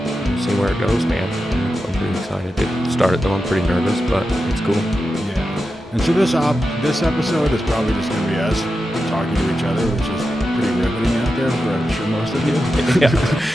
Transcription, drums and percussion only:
0.05 snare medium
0.05 open hi-hat soft
0.26 kick medium
0.47 snare loud
0.47 open hi-hat medium
0.68 kick loud
0.88 kick loud
0.88 snare loud
0.88 open hi-hat medium
1.09 kick medium
1.31 snare medium
1.31 open hi-hat soft
1.52 kick loud
1.73 snare medium
1.73 open hi-hat soft
1.94 kick medium
2.14 snare loud
2.14 open hi-hat medium
2.57 kick loud
2.57 snare loud
2.57 open hi-hat medium
3.00 snare loud
3.00 open hi-hat soft
3.22 kick loud
3.44 snare medium
3.44 open hi-hat soft
3.65 kick medium
3.86 snare loud
3.86 open hi-hat medium
4.08 kick loud
4.30 kick medium
4.30 snare loud
4.30 open hi-hat medium
4.51 kick loud
4.71 snare loud
4.71 open hi-hat medium
4.93 kick loud
5.14 snare medium
5.14 open hi-hat soft
5.36 kick medium
5.56 snare loud
5.56 open hi-hat medium
5.98 kick loud
5.98 snare loud
5.98 open hi-hat medium
6.40 snare medium
6.40 open hi-hat soft
6.62 kick medium
6.83 snare loud
6.83 open hi-hat soft
7.04 kick loud
7.26 snare loud
7.26 open hi-hat medium
7.46 kick loud
7.67 kick loud
7.67 snare loud
7.67 open hi-hat medium
7.88 kick loud
8.10 snare loud
8.10 open hi-hat medium
8.51 kick loud
8.51 snare loud
8.51 open hi-hat soft
8.94 snare loud
8.94 open hi-hat medium
9.35 kick loud
9.35 snare loud
9.35 open hi-hat medium
9.77 snare loud
9.77 open hi-hat soft
9.99 kick loud
10.19 snare loud
10.19 open hi-hat soft
10.41 kick medium
10.61 snare loud
10.61 open hi-hat medium
10.83 kick loud
11.05 kick loud
11.05 snare loud
11.05 open hi-hat medium
11.26 kick loud
11.48 snare loud
11.48 open hi-hat medium
11.89 kick medium
11.89 snare loud
11.89 open hi-hat medium
12.33 snare medium
12.44 snare medium
12.54 snare medium
12.63 snare medium
12.73 kick loud
12.73 snare loud
12.73 crash loud
13.15 kick loud
13.15 snare loud
13.15 open hi-hat medium

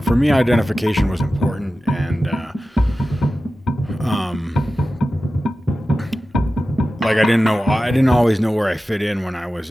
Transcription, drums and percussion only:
0.07 taiko medium
0.07 taiko low-mid medium
0.07 taiko mid loud
0.07 taiko high medium
0.07 high woodblock medium
0.19 taiko high soft
0.30 taiko low-mid loud
0.30 taiko mid medium
0.30 taiko high medium
0.41 taiko high soft
0.41 high woodblock soft
0.52 taiko low-mid loud
0.52 taiko mid medium
0.52 taiko high medium
0.52 high woodblock soft
0.65 taiko high soft
0.75 taiko high medium
0.86 taiko high soft
0.86 high woodblock medium
0.97 taiko loud
0.97 taiko low-mid loud
0.97 taiko mid medium
0.97 taiko high medium
0.97 high woodblock medium
1.09 taiko high soft
1.19 taiko low-mid medium
1.19 taiko mid medium
1.19 taiko high medium
1.19 high woodblock soft
1.31 taiko low-mid medium
1.31 taiko mid medium
1.31 taiko high soft
1.41 taiko low-mid loud
1.41 taiko mid loud
1.41 taiko high medium
1.41 high woodblock soft
1.76 taiko high soft
1.87 taiko low-mid medium
1.87 taiko mid medium
1.87 taiko high medium
1.87 high woodblock soft
1.99 taiko low-mid medium
1.99 taiko mid medium
1.99 taiko high soft
2.10 taiko low-mid medium
2.10 taiko mid medium
2.10 taiko high soft
2.21 taiko low-mid medium
2.21 taiko mid medium
2.21 taiko high soft
2.32 taiko high medium
2.32 high woodblock soft
2.43 taiko high soft
2.55 taiko high soft
2.65 taiko high soft
2.77 taiko loud
2.77 taiko low-mid medium
2.77 taiko mid medium
2.77 taiko high medium
2.77 high woodblock medium
2.88 taiko high soft
2.99 taiko low-mid medium
2.99 taiko mid medium
2.99 taiko high medium
2.99 high woodblock soft
3.10 taiko low-mid medium
3.10 taiko mid medium
3.10 taiko high soft
3.22 taiko low-mid loud
3.22 taiko mid loud
3.22 taiko high medium
3.22 high woodblock soft
3.34 taiko high soft
3.45 taiko high medium
3.56 taiko high soft
3.67 taiko low-mid medium
3.67 taiko mid medium
3.67 taiko high medium
3.67 high woodblock soft
3.78 taiko low-mid medium
3.78 taiko mid medium
3.89 taiko low-mid medium
3.89 taiko mid medium
3.89 taiko high soft
4.00 taiko low-mid medium
4.00 taiko mid medium
4.00 taiko high soft
4.12 taiko high medium
4.12 high woodblock soft
4.23 taiko high soft
4.34 taiko high medium
4.46 taiko high soft
4.56 taiko medium
4.56 taiko low-mid medium
4.56 taiko mid loud
4.56 taiko high medium
4.56 high woodblock medium
4.68 taiko high soft
4.78 taiko low-mid loud
4.78 taiko mid loud
4.78 high woodblock soft
4.91 taiko high soft
5.01 taiko low-mid medium
5.01 taiko mid medium
5.01 taiko high medium
5.01 high woodblock soft
5.12 taiko low-mid medium
5.12 taiko mid medium
5.23 taiko low-mid medium
5.23 taiko mid medium
5.23 taiko high soft
5.34 taiko low-mid medium
5.34 taiko mid medium
5.46 taiko high medium
5.46 high woodblock soft
5.57 taiko high soft
5.67 taiko low-mid loud
5.67 taiko mid loud
5.67 taiko high medium
5.80 taiko high soft
5.89 taiko low-mid loud
5.89 taiko mid loud
5.89 taiko high medium
5.89 high woodblock soft
6.02 taiko high soft
6.13 taiko high medium
6.23 taiko high soft
6.35 taiko loud
6.35 taiko low-mid loud
6.35 taiko mid loud
6.35 taiko high medium
6.35 high woodblock medium
6.46 taiko high medium
6.56 taiko low-mid medium
6.56 taiko mid medium
6.56 taiko high medium
6.56 high woodblock soft
6.68 taiko low-mid medium
6.68 taiko mid medium
6.68 taiko high soft
6.78 taiko low-mid loud
6.78 taiko mid medium
6.78 taiko high medium
6.78 high woodblock soft
6.90 taiko high soft
7.01 taiko rim medium
7.01 taiko high medium
7.12 taiko high soft
7.23 taiko rim medium
7.23 taiko high medium
7.23 high woodblock medium
7.35 taiko high soft
7.45 taiko rim medium
7.45 taiko high medium
7.56 taiko high soft
7.67 taiko low-mid loud
7.67 taiko mid loud
7.67 taiko high medium
7.67 high woodblock soft
7.79 taiko high soft
7.89 taiko low-mid loud
7.89 taiko mid medium
7.89 taiko high soft
8.01 taiko high soft
8.12 taiko loud
8.12 taiko low-mid loud
8.12 taiko mid medium
8.12 taiko high medium
8.12 high woodblock medium

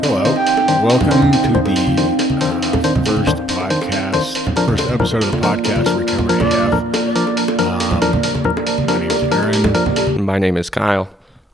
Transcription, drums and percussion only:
0.03 closed hi-hat medium
0.03 high bongo medium
0.25 closed hi-hat soft
0.36 high bongo soft
0.47 closed hi-hat medium
0.57 high bongo medium
0.68 closed hi-hat medium
0.90 closed hi-hat medium
0.90 high bongo medium
1.01 low conga medium
1.11 closed hi-hat soft
1.11 high bongo medium
1.22 high conga medium
1.22 low conga medium
1.33 closed hi-hat medium
1.44 high bongo soft
1.44 high conga medium
1.55 low conga medium
1.66 high bongo medium
1.76 closed hi-hat medium
1.87 high conga medium
1.97 closed hi-hat soft
1.97 high bongo soft
2.19 closed hi-hat medium
2.19 high bongo medium
2.30 high conga medium
2.41 closed hi-hat soft
2.51 high bongo soft
2.62 closed hi-hat medium
2.73 high bongo medium
2.73 low conga medium
2.84 closed hi-hat soft
2.95 high conga medium
2.95 low conga medium
3.06 closed hi-hat medium
3.06 high bongo soft
3.16 high conga medium
3.27 high bongo medium
3.27 low conga medium
3.49 closed hi-hat medium
3.60 high bongo soft
3.70 closed hi-hat soft
3.81 high bongo medium
3.92 closed hi-hat medium
4.13 closed hi-hat soft
4.13 high bongo soft
4.35 closed hi-hat medium
4.46 low conga medium
4.56 closed hi-hat soft
4.56 high bongo soft
4.68 high conga medium
4.68 low conga medium
4.78 closed hi-hat medium
4.78 high bongo medium
4.88 high conga medium
4.99 low conga medium
5.11 high bongo soft
5.21 closed hi-hat medium
5.32 high bongo medium
5.32 high conga medium
5.43 closed hi-hat soft
5.65 closed hi-hat medium
5.65 high bongo soft
5.76 high conga medium
5.86 closed hi-hat soft
5.86 high bongo medium
6.08 closed hi-hat medium
6.18 high bongo soft
6.18 low conga medium
6.29 closed hi-hat soft
6.40 high bongo medium
6.40 high conga medium
6.40 low conga medium
6.51 closed hi-hat medium
6.62 high conga soft
6.72 high bongo soft
6.72 low conga medium
6.94 closed hi-hat medium
6.94 high bongo medium
7.16 closed hi-hat soft
7.27 high bongo medium
7.37 closed hi-hat medium
7.48 high bongo medium
7.59 closed hi-hat medium
7.80 closed hi-hat medium
7.80 high bongo medium
7.91 low conga medium
8.02 closed hi-hat medium
8.02 high bongo medium
8.13 high conga medium
8.13 low conga medium
8.23 closed hi-hat medium
8.34 high bongo soft
8.34 high conga medium
8.44 low conga medium
8.57 high bongo medium
8.67 closed hi-hat medium
8.78 high conga medium
8.88 closed hi-hat medium
8.88 high bongo medium
9.10 closed hi-hat medium
9.10 high bongo medium
9.22 high conga medium
9.32 closed hi-hat medium
9.43 high bongo medium
9.53 closed hi-hat medium
9.64 high bongo medium
9.64 low conga medium
9.75 closed hi-hat medium
9.86 high conga medium
9.86 low conga medium
9.96 closed hi-hat medium
9.96 high bongo medium
10.07 high conga medium

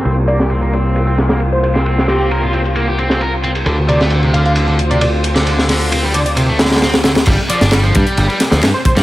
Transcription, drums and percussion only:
0.05 closed hi-hat soft
0.05 ride medium
0.28 closed hi-hat medium
0.28 ride medium
0.40 snare soft
0.40 closed hi-hat soft
0.50 closed hi-hat soft
0.50 ride medium
0.62 ride soft
0.73 closed hi-hat medium
0.73 ride medium
0.85 closed hi-hat soft
0.95 closed hi-hat soft
0.95 ride medium
1.07 ride soft
1.18 snare soft
1.18 closed hi-hat medium
1.18 ride medium
1.29 snare soft
1.29 closed hi-hat soft
1.40 closed hi-hat soft
1.40 ride medium
1.63 closed hi-hat medium
1.63 ride medium
1.75 snare soft
1.75 closed hi-hat soft
1.86 closed hi-hat soft
1.86 ride medium
1.98 snare soft
2.08 snare soft
2.08 closed hi-hat medium
2.08 open hi-hat medium
2.20 closed hi-hat soft
2.31 closed hi-hat soft
2.31 ride medium
2.53 closed hi-hat medium
2.53 ride medium
2.65 closed hi-hat soft
2.76 closed hi-hat soft
2.76 ride medium
2.98 closed hi-hat medium
2.98 ride medium
3.10 snare soft
3.10 closed hi-hat soft
3.21 closed hi-hat soft
3.21 ride medium
3.43 closed hi-hat medium
3.43 ride medium
3.55 closed hi-hat soft
3.55 ride medium
3.66 closed hi-hat soft
3.66 ride medium
3.88 closed hi-hat medium
3.88 ride medium
4.01 snare soft
4.01 closed hi-hat soft
4.10 closed hi-hat soft
4.10 ride medium
4.23 ride soft
4.34 closed hi-hat medium
4.34 ride medium
4.46 closed hi-hat soft
4.55 closed hi-hat soft
4.55 ride medium
4.68 ride soft
4.79 closed hi-hat medium
4.91 closed hi-hat soft
5.01 closed hi-hat soft
5.01 ride medium
5.24 closed hi-hat medium
5.24 ride medium
5.35 snare soft
5.35 closed hi-hat soft
5.47 closed hi-hat soft
5.47 ride medium
5.59 snare soft
5.69 snare soft
5.69 closed hi-hat medium
5.69 open hi-hat medium
5.81 closed hi-hat soft
5.92 closed hi-hat soft
5.92 ride medium
6.14 closed hi-hat medium
6.14 ride medium
6.26 closed hi-hat soft
6.37 closed hi-hat soft
6.37 ride medium
6.59 snare medium
6.59 closed hi-hat medium
6.59 ride medium
6.65 snare medium
6.65 ride medium
6.70 snare medium
6.70 closed hi-hat soft
6.70 ride medium
6.76 snare medium
6.76 ride medium
6.82 snare loud
6.82 closed hi-hat soft
6.82 ride medium
6.93 snare loud
6.93 ride medium
7.03 snare loud
7.03 closed hi-hat medium
7.03 ride medium
7.15 snare loud
7.15 closed hi-hat soft
7.15 ride medium
7.26 kick loud
7.26 closed hi-hat soft
7.26 crash medium
7.26 ride medium
7.50 closed hi-hat medium
7.50 ride medium
7.61 snare soft
7.61 closed hi-hat soft
7.72 snare loud
7.72 clap loud
7.72 closed hi-hat soft
7.72 ride medium
7.84 ride soft
7.95 kick loud
7.95 closed hi-hat medium
7.95 ride medium
8.07 closed hi-hat soft
8.17 closed hi-hat soft
8.17 ride medium
8.30 ride soft
8.40 snare soft
8.40 closed hi-hat medium
8.40 ride medium
8.52 snare medium
8.52 closed hi-hat soft
8.63 snare loud
8.63 clap loud
8.63 closed hi-hat soft
8.63 ride medium
8.85 kick loud
8.85 closed hi-hat medium
8.85 ride medium
8.97 snare soft
8.97 closed hi-hat soft

